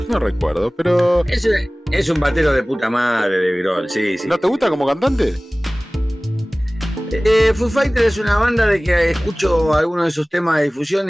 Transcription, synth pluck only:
0.00 0.10 D4 medium
0.00 0.10 F4 medium
0.00 0.12 A4 loud
0.12 0.70 D4 medium
0.12 0.70 F4 medium
0.12 0.70 A#4 loud
0.85 1.30 D4 medium
0.85 1.30 F4 medium
0.85 1.30 G4 loud
1.43 1.78 D4 medium
1.43 1.78 F4 medium
1.43 1.78 A#4 loud
1.86 2.21 D4 medium
1.86 2.21 F4 medium
1.86 2.21 A#4 medium
2.31 2.65 D4 medium
2.31 2.65 F4 medium
2.31 2.65 A#4 loud
2.74 3.08 D4 medium
2.74 3.09 G4 medium
2.74 3.09 A#4 medium
3.18 3.63 D4 medium
3.18 3.63 G4 medium
3.18 3.63 A#4 medium
3.77 3.89 D4 medium
3.77 3.90 G4 medium
3.77 3.91 C5 loud
3.90 4.14 D4 medium
3.90 4.14 F4 medium
3.90 4.14 A4 loud
4.19 4.54 D4 medium
4.19 4.54 F4 medium
4.19 4.54 A4 medium
4.64 4.98 D4 medium
4.64 4.98 F4 medium
4.64 4.98 A4 loud
5.07 5.76 C4 medium
5.07 5.76 E4 medium
5.07 5.76 A4 loud
5.94 6.74 C4 medium
5.94 6.75 E4 medium
5.94 6.75 A4 loud
6.97 7.31 C4 medium
6.97 7.31 E4 medium
6.97 7.31 A4 medium
7.39 7.74 D4 medium
7.39 7.74 F4 medium
7.39 7.75 A4 loud
7.84 8.75 D4 medium
7.84 8.75 F4 medium
7.84 8.76 G4 medium
9.44 9.80 D4 medium
9.44 9.80 F4 medium
9.44 9.80 A#4 loud

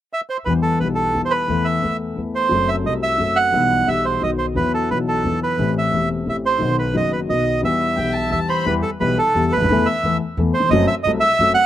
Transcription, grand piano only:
0.46 0.80 E2 soft
0.46 0.47 E3 soft
0.46 0.78 E3 soft
0.46 0.80 G3 soft
0.46 0.80 B3 soft
0.50 0.81 G4 soft
0.80 1.14 B1 soft
0.80 1.14 B2 soft
0.80 1.12 E3 soft
0.80 1.13 G3 soft
0.80 1.14 B3 soft
0.84 1.15 G4 soft
1.13 1.48 E2 soft
1.13 1.46 E3 soft
1.13 1.47 G3 soft
1.13 1.48 B3 soft
1.13 1.49 G4 soft
1.47 1.82 E2 medium
1.47 1.80 E3 soft
1.47 1.81 A3 soft
1.47 1.82 B3 soft
1.47 1.83 A4 soft
1.81 2.15 E2 soft
1.81 2.14 E3 soft
1.81 2.15 A3 soft
1.81 2.16 B3 soft
1.81 2.16 A4 soft
2.16 2.50 E2 soft
2.16 2.50 E3 soft
2.16 2.49 A3 soft
2.16 2.50 B3 soft
2.16 2.51 A4 soft
2.49 2.83 F#2 medium
2.49 2.50 F#3 soft
2.49 2.82 F#3 medium
2.49 2.83 A3 soft
2.49 2.84 C4 soft
2.53 2.84 A4 soft
2.83 3.18 C2 soft
2.83 3.18 C3 soft
2.83 3.16 F#3 soft
2.83 3.17 A3 soft
2.83 3.18 C4 soft
2.88 3.19 A4 soft
3.18 3.52 F#2 soft
3.18 3.52 F#3 soft
3.18 3.52 A3 soft
3.18 3.52 C4 soft
3.18 3.53 A4 soft
3.52 3.86 B1 soft
3.52 3.86 B2 medium
3.52 3.84 E3 soft
3.52 3.86 G3 soft
3.52 3.86 B3 soft
3.52 3.87 G4 soft
3.85 4.20 B1 soft
3.85 4.20 B2 soft
3.85 4.19 E3 soft
3.85 4.20 G3 soft
3.85 4.21 B3 soft
3.90 4.21 G4 soft
4.21 4.55 B1 soft
4.21 4.55 B2 soft
4.21 4.54 D#3 soft
4.21 4.54 F#3 soft
4.21 4.55 B3 soft
4.21 4.56 F#4 soft
4.56 4.89 E2 soft
4.56 4.88 E3 soft
4.56 4.89 F#3 soft
4.56 4.89 B3 soft
4.56 4.90 F#4 soft
4.90 5.24 B1 soft
4.90 5.24 B2 soft
4.90 5.22 E3 soft
4.90 5.23 F#3 soft
4.90 5.24 B3 soft
4.90 5.25 F#4 soft
5.25 5.57 E2 soft
5.25 5.56 E3 soft
5.25 5.57 F#3 soft
5.25 5.58 B3 soft
5.25 5.58 F#4 soft
5.57 5.92 A1 medium
5.57 5.92 A2 medium
5.57 5.90 E3 soft
5.57 5.91 A3 soft
5.57 5.92 C4 soft
5.61 5.93 G4 soft
5.91 6.26 E1 soft
5.91 6.26 E2 soft
5.91 6.23 E3 soft
5.91 6.24 A3 soft
5.91 6.26 C4 soft
5.95 6.27 G4 soft
6.24 6.59 A1 soft
6.24 6.59 A2 soft
6.24 6.58 E3 soft
6.24 6.59 A3 soft
6.24 6.59 C4 soft
6.29 6.60 G4 soft
6.58 6.93 B1 medium
6.58 6.93 B2 medium
6.58 6.92 D#3 soft
6.58 6.93 F#3 soft
6.58 6.93 B3 soft
6.63 6.94 F#4 soft
6.93 7.27 F#1 soft
6.93 7.27 F#2 soft
6.93 7.26 D#3 soft
6.93 7.27 F#3 soft
6.93 7.28 B3 soft
6.93 7.28 F#4 soft
7.28 7.62 B1 soft
7.28 7.62 B2 soft
7.28 7.61 D#3 soft
7.28 7.62 F#3 soft
7.28 7.62 B3 soft
7.28 7.63 F#4 soft
7.63 7.96 E2 medium
7.63 7.94 E3 medium
7.63 7.95 G3 soft
7.63 7.96 B3 soft
7.63 7.97 G4 soft
7.96 8.30 B1 soft
7.96 8.30 B2 soft
7.96 8.28 E3 soft
7.96 8.29 G3 soft
7.96 8.30 B3 soft
7.96 8.31 G4 soft
8.29 8.64 E2 soft
8.29 8.64 E3 soft
8.29 8.64 G3 soft
8.29 8.64 B3 soft
8.29 8.65 G4 soft
8.66 8.81 E2 medium
8.66 8.81 E3 medium
8.66 8.81 G3 medium
8.66 8.81 B3 medium
8.66 8.81 G4 medium
9.00 9.15 B1 soft
9.00 9.15 B2 soft
9.00 9.15 E3 soft
9.00 9.15 G3 soft
9.00 9.15 B3 soft
9.00 9.15 G4 soft
9.35 9.49 E2 soft
9.35 9.49 E3 soft
9.35 9.49 G3 soft
9.35 9.50 B3 soft
9.35 9.50 G4 soft
9.57 9.61 C#2 soft
9.61 9.65 D2 medium
9.65 9.69 D#2 medium
9.71 9.84 E2 medium
9.71 9.84 E3 medium
9.71 9.84 A3 medium
9.71 9.84 B3 medium
9.71 9.84 A4 medium
10.05 10.18 E2 medium
10.05 10.18 E3 soft
10.05 10.18 A3 soft
10.05 10.18 B3 soft
10.05 10.18 A4 medium
10.38 10.52 E2 soft
10.38 10.52 E3 soft
10.38 10.52 A3 soft
10.38 10.52 B3 soft
10.38 10.52 A4 soft
10.59 10.63 D#2 soft
10.64 10.67 E2 medium
10.69 10.72 F2 medium
10.69 10.86 F#3 medium
10.69 10.86 A3 medium
10.69 10.86 C4 medium
10.73 10.86 F#2 medium
10.73 10.86 A4 medium
11.07 11.20 C2 medium
11.07 11.20 C3 medium
11.07 11.20 F#3 soft
11.07 11.20 A3 soft
11.07 11.20 C4 soft
11.07 11.20 A4 medium
11.40 11.54 F#2 soft
11.40 11.54 F#3 soft
11.40 11.54 A3 soft
11.40 11.54 C4 soft
11.40 11.54 A4 soft

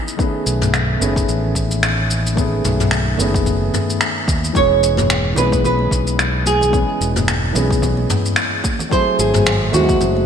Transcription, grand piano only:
0.00 0.15 E3 medium
0.00 0.15 B3 medium
0.00 0.20 C#4 medium
0.00 0.20 D#4 medium
0.00 0.20 G#4 loud
0.17 0.97 D#3 medium
0.17 0.97 A3 medium
0.17 0.98 B3 medium
0.17 0.99 C#4 medium
0.22 0.99 G#4 medium
0.98 2.33 D#3 medium
0.98 2.34 A3 medium
0.98 2.34 B3 medium
1.02 2.35 C#4 medium
1.02 2.36 G#4 loud
2.34 3.15 D#3 medium
2.34 3.15 A3 medium
2.34 3.16 B3 medium
2.38 3.17 C#4 medium
2.38 3.18 G#4 medium
3.16 4.51 D#3 medium
3.16 4.52 A3 medium
3.16 4.52 B3 medium
3.20 4.53 C#4 medium
3.20 4.54 G#4 loud
4.52 5.33 E3 medium
4.52 5.34 G#3 medium
4.52 5.34 B3 medium
4.57 5.35 C#4 medium
4.57 5.36 G#4 medium
5.34 6.69 E3 medium
5.34 6.70 G#3 medium
5.34 6.71 B3 medium
5.38 6.71 C#4 medium
5.38 6.72 G#4 loud
6.70 7.50 E3 medium
6.70 7.52 G#3 medium
6.70 7.52 B3 medium
6.75 7.53 C#4 medium
6.75 7.54 G#4 medium
7.52 8.61 E3 medium
7.52 8.62 G#3 medium
7.52 8.63 B3 medium
7.56 8.63 C#4 medium
7.56 8.64 G#4 loud
8.89 9.69 F#3 medium
8.89 9.70 A3 medium
8.89 9.71 C4 medium
8.93 9.71 E4 medium
8.93 9.72 G#4 loud
9.70 10.25 F#3 medium
9.70 10.25 A3 medium
9.70 10.25 C4 medium
9.74 10.25 G#3 loud
9.74 10.25 E4 medium

